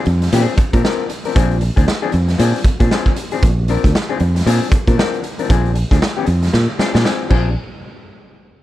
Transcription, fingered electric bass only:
0.07 0.27 F2 medium
0.33 0.45 A#2 loud
0.58 muted fingered electric bass stroke soft
0.74 0.82 A#2 loud
1.36 1.69 A#1 loud
1.77 1.85 D2 medium
2.14 2.34 F2 medium
2.39 2.52 A#2 loud
2.65 muted fingered electric bass stroke medium
2.80 2.89 A#2 loud
3.43 3.76 A#1 loud
3.84 3.92 D2 medium
4.20 4.41 F2 medium
4.46 4.59 A#2 loud
4.72 muted fingered electric bass stroke medium
4.88 4.96 A#2 loud
5.50 5.83 A#1 loud
5.91 6.00 D2 medium
6.28 6.48 F2 medium
6.54 6.66 A#2 loud
6.79 muted fingered electric bass stroke soft
6.95 7.03 A#2 medium
7.31 7.55 A#1 loud

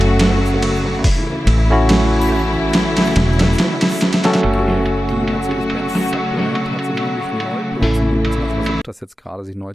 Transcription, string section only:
0.00 4.38 C#3 medium
0.00 1.01 F#3 medium
0.00 1.00 A3 medium
0.00 1.01 F#4 medium
1.04 4.40 E3 medium
1.04 4.40 A3 medium
1.04 4.39 E4 medium
4.42 8.82 C#3 medium
4.42 7.77 F#3 medium
4.42 8.82 A3 medium
4.42 7.77 F#4 medium
7.82 8.82 E3 medium
7.82 8.82 E4 medium

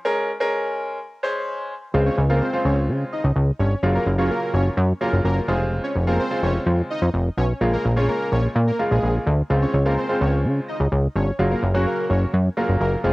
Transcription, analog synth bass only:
1.94 2.10 C#2 loud
2.18 2.41 C#2 loud
2.65 2.90 C#2 medium
2.89 3.04 C#3 loud
3.24 3.32 C#2 medium
3.36 3.51 C#2 medium
3.59 3.75 G1 loud
3.83 3.99 F#1 loud
4.07 4.30 F#1 loud
4.54 4.70 F#1 loud
4.77 4.93 F#2 loud
5.13 5.21 F#1 medium
5.25 5.41 F#1 loud
5.48 5.80 F1 loud
5.96 6.19 F1 loud
6.43 6.59 F1 medium
6.67 6.82 F2 loud
7.02 7.10 F2 loud
7.14 7.30 F1 loud
7.38 7.53 B1 loud
7.61 7.77 A#1 loud
7.85 8.09 A#1 loud
8.32 8.48 A#1 medium
8.56 8.71 A#2 loud
8.91 8.99 A#1 medium
9.03 9.19 A#1 loud
9.26 9.42 D2 loud
9.50 9.66 C#2 loud
9.74 9.97 C#2 medium
10.21 10.46 C#2 medium
10.45 10.60 C#3 loud
10.80 10.88 C#2 medium
10.92 11.08 C#2 loud
11.15 11.31 G1 loud
11.39 11.55 F#1 loud
11.63 11.86 F#1 loud
12.10 12.26 F#1 loud
12.33 12.49 F#2 loud
12.69 12.77 F#1 medium
12.80 12.96 F#1 loud
13.04 13.13 F1 loud

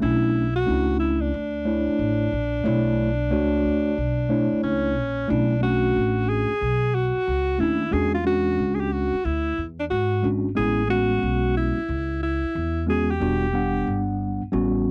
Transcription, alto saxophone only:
0.02 0.52 E4 medium
0.56 0.97 F#4 loud
1.00 1.22 E4 medium
1.21 4.63 D4 medium
4.63 5.32 C#4 medium
5.30 5.62 D4 medium
5.63 6.30 F#4 loud
6.29 6.96 G#4 loud
6.95 7.61 F#4 loud
7.60 7.95 E4 loud
7.93 8.14 G#4 loud
8.14 8.25 F4 medium
8.27 8.76 F#4 loud
8.75 8.82 G#4 medium
8.80 8.94 G4 medium
8.92 9.26 F#4 medium
9.25 9.63 E4 loud
9.80 9.85 D4 medium
9.91 10.28 F#4 loud
10.57 10.87 G#4 loud
10.90 11.52 F#4 loud
11.57 12.18 E4 medium
12.23 12.84 E4 medium
12.90 13.12 G#4 medium
13.11 14.08 G4 medium

